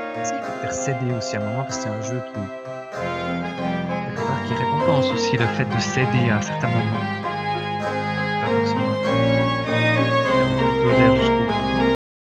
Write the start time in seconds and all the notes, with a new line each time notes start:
Already playing: A#2 C#4 D#4 F4 C#5 F5 G5
0.15 A#2 F5 G5
0.31 C#4
0.42 G#3 C4 F4 G#5
0.46 C3 C5 F5
0.78 C3 F5 G#5
1.09 C3 F5 G#5
1.41 C3 F5 G#5
1.69 C3 C4 E4 E5 G5
2.03 C3 E5 G5
2.34 C3 E5 G5
2.65 C3 E5 G5
2.92 G#3 C4 F4
2.96 F1 F2 F3 C4 F4 F5
3.28 C4
3.41 G#3 G#4 G#5
3.57 F1 F2 G3 C4 G4 G5
3.87 G#3 C4 G#4 G#5
4.16 G1 G2 A#3 E4 A#4 A#5
4.50 E4
4.79 G1 G2 C4 E4 C5 C6
5.09 A#3 E4 A#4 A#5
5.38 G#1 G#2 G#3 C4 F4 G#4 G#5
5.70 G3 F4 G4 G5
6.01 G#1 G#2 G#3 F4 G#4 G#5
6.16 F3 F4 F5
6.31 G3 F4 G4 G5
6.46 D#3 D#4 D#5
6.62 G#1 G#2 F3 F4 F5
6.77 G#3 G#4 G#5
6.93 G3 F4 G4 G5
7.23 G#1 G#2 G#3 F4 G#4 G#5
7.55 F4
7.80 G#3 C4 D#4
7.84 G#1 G#2 G#3 C4 G#4 G#5
8.16 C4
8.45 G#1 G#2 A#3 C4 A#4 A#5
8.75 C4 C5 C6
9.03 A#1 A#2 G3 C#4 G4 C#5 C#6
9.38 G3
9.66 A#1 A#2 G3 D#4 D#5 D#6
9.97 G3 C#4 C#5 C#6
10.24 C2 G#3 C4 D#4 C5
10.28 C3 G#3 C6
10.57 G#3 A#3 A#4 A#5
10.88 C2 C3 G#3 C4 C5 C6
11.18 G#3 A#3 A#4 A#5
11.48 C2 C3 G#3 G#4 G#5
11.78 G#3 A#3 A#4 A#5